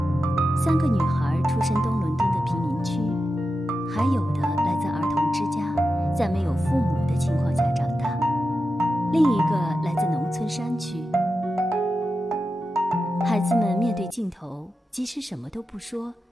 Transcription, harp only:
0, 0, Header, 1, 2, 480
1, 0, Start_track
1, 0, Key_signature, -2, "major"
1, 0, Tempo, 605449
1, 298, Time_signature, 3, 2, 24, 8
1, 2215, Tempo, 591716
1, 5095, Tempo, 609756
1, 7015, Tempo, 593472
1, 11318, End_track
2, 0, Start_track
2, 0, Title_t, "Harp"
2, 0, Program_c, 0, 46
2, 0, Note_on_c, 0, 41, 54
2, 0, Note_on_c, 0, 62, 49
2, 0, Note_on_c, 0, 65, 51
2, 67, Note_on_c, 0, 48, 45
2, 282, Note_off_c, 0, 41, 0
2, 292, Note_on_c, 0, 41, 62
2, 337, Note_off_c, 0, 48, 0
2, 539, Note_on_c, 0, 48, 49
2, 780, Note_on_c, 0, 57, 53
2, 1016, Note_on_c, 0, 60, 45
2, 1257, Note_off_c, 0, 65, 0
2, 1260, Note_on_c, 0, 65, 51
2, 1542, Note_off_c, 0, 62, 0
2, 1734, Note_on_c, 0, 46, 59
2, 1780, Note_off_c, 0, 41, 0
2, 1780, Note_off_c, 0, 48, 0
2, 1781, Note_off_c, 0, 57, 0
2, 1971, Note_on_c, 0, 53, 52
2, 2213, Note_on_c, 0, 62, 53
2, 2444, Note_off_c, 0, 65, 0
2, 2447, Note_on_c, 0, 65, 50
2, 2684, Note_on_c, 0, 70, 54
2, 3162, Note_on_c, 0, 43, 70
2, 3213, Note_off_c, 0, 46, 0
2, 3213, Note_off_c, 0, 53, 0
2, 3416, Note_on_c, 0, 50, 52
2, 3422, Note_off_c, 0, 60, 0
2, 3642, Note_on_c, 0, 58, 52
2, 3886, Note_off_c, 0, 62, 0
2, 3890, Note_on_c, 0, 62, 50
2, 4125, Note_on_c, 0, 67, 55
2, 4405, Note_off_c, 0, 70, 0
2, 4494, Note_off_c, 0, 65, 0
2, 4612, Note_on_c, 0, 41, 61
2, 4653, Note_off_c, 0, 43, 0
2, 4653, Note_off_c, 0, 50, 0
2, 4846, Note_on_c, 0, 50, 50
2, 5079, Note_off_c, 0, 41, 0
2, 5089, Note_on_c, 0, 41, 61
2, 5134, Note_off_c, 0, 50, 0
2, 5329, Note_on_c, 0, 48, 47
2, 5334, Note_on_c, 0, 81, 63
2, 5381, Note_off_c, 0, 58, 0
2, 5570, Note_on_c, 0, 57, 48
2, 5576, Note_on_c, 0, 77, 57
2, 5826, Note_on_c, 0, 60, 49
2, 5827, Note_on_c, 0, 74, 55
2, 6007, Note_off_c, 0, 67, 0
2, 6061, Note_on_c, 0, 46, 61
2, 6101, Note_off_c, 0, 41, 0
2, 6101, Note_off_c, 0, 48, 0
2, 6108, Note_off_c, 0, 57, 0
2, 6108, Note_off_c, 0, 81, 0
2, 6129, Note_off_c, 0, 62, 0
2, 6290, Note_on_c, 0, 58, 48
2, 6543, Note_on_c, 0, 62, 48
2, 6787, Note_off_c, 0, 58, 0
2, 6790, Note_on_c, 0, 58, 46
2, 6886, Note_off_c, 0, 77, 0
2, 7016, Note_on_c, 0, 53, 46
2, 7248, Note_off_c, 0, 58, 0
2, 7251, Note_on_c, 0, 58, 48
2, 7288, Note_off_c, 0, 74, 0
2, 7482, Note_on_c, 0, 51, 66
2, 7531, Note_off_c, 0, 62, 0
2, 7534, Note_off_c, 0, 46, 0
2, 7534, Note_off_c, 0, 53, 0
2, 7720, Note_on_c, 0, 66, 55
2, 7955, Note_on_c, 0, 70, 55
2, 8191, Note_off_c, 0, 66, 0
2, 8194, Note_on_c, 0, 66, 50
2, 8220, Note_off_c, 0, 60, 0
2, 8433, Note_off_c, 0, 58, 0
2, 8437, Note_on_c, 0, 58, 54
2, 8667, Note_off_c, 0, 66, 0
2, 8670, Note_on_c, 0, 66, 48
2, 8913, Note_on_c, 0, 54, 64
2, 8962, Note_off_c, 0, 51, 0
2, 9150, Note_off_c, 0, 66, 0
2, 9153, Note_on_c, 0, 66, 57
2, 9391, Note_on_c, 0, 68, 55
2, 9626, Note_off_c, 0, 66, 0
2, 9629, Note_on_c, 0, 66, 44
2, 9670, Note_off_c, 0, 70, 0
2, 9877, Note_on_c, 0, 61, 46
2, 10109, Note_off_c, 0, 66, 0
2, 10112, Note_on_c, 0, 66, 45
2, 10360, Note_on_c, 0, 53, 58
2, 10398, Note_off_c, 0, 54, 0
2, 10408, Note_off_c, 0, 66, 0
2, 10603, Note_on_c, 0, 69, 50
2, 10652, Note_off_c, 0, 58, 0
2, 10652, Note_off_c, 0, 68, 0
2, 10846, Note_on_c, 0, 72, 50
2, 10895, Note_off_c, 0, 61, 0
2, 11095, Note_off_c, 0, 69, 0
2, 11098, Note_on_c, 0, 69, 43
2, 11318, Note_off_c, 0, 53, 0
2, 11318, Note_off_c, 0, 69, 0
2, 11318, Note_off_c, 0, 72, 0
2, 11318, End_track
0, 0, End_of_file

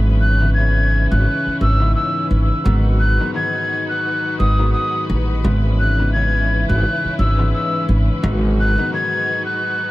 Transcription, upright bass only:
0, 0, Header, 1, 3, 480
1, 0, Start_track
1, 0, Tempo, 697674
1, 1824, Time_signature, 4, 2, 24, 8
1, 6811, End_track
2, 0, Start_track
2, 0, Title_t, "Upright bass"
2, 0, Program_c, 0, 32
2, 0, Note_on_c, 0, 32, 109
2, 738, Note_off_c, 0, 32, 0
2, 767, Note_on_c, 0, 32, 100
2, 857, Note_off_c, 0, 32, 0
2, 1107, Note_on_c, 0, 32, 89
2, 1326, Note_off_c, 0, 32, 0
2, 1586, Note_on_c, 0, 32, 88
2, 1714, Note_off_c, 0, 32, 0
2, 1827, Note_on_c, 0, 32, 113
2, 2178, Note_off_c, 0, 32, 0
2, 3026, Note_on_c, 0, 32, 93
2, 3245, Note_off_c, 0, 32, 0
2, 3506, Note_on_c, 0, 33, 94
2, 3725, Note_off_c, 0, 33, 0
2, 3746, Note_on_c, 0, 32, 106
2, 4578, Note_off_c, 0, 32, 0
2, 4606, Note_on_c, 0, 32, 99
2, 4697, Note_off_c, 0, 32, 0
2, 4946, Note_on_c, 0, 32, 90
2, 5165, Note_off_c, 0, 32, 0
2, 5426, Note_on_c, 0, 32, 91
2, 5554, Note_off_c, 0, 32, 0
2, 5666, Note_on_c, 0, 32, 114
2, 6018, Note_off_c, 0, 32, 0
2, 6811, End_track
3, 0, Start_track
3, 0, Title_t, "Muted upright bass strokes"
3, 1007, Note_on_c, 9, 29, 46
3, 1076, Note_off_c, 9, 29, 0
3, 4846, Note_on_c, 9, 29, 48
3, 4914, Note_off_c, 9, 29, 0
3, 6811, End_track
0, 0, End_of_file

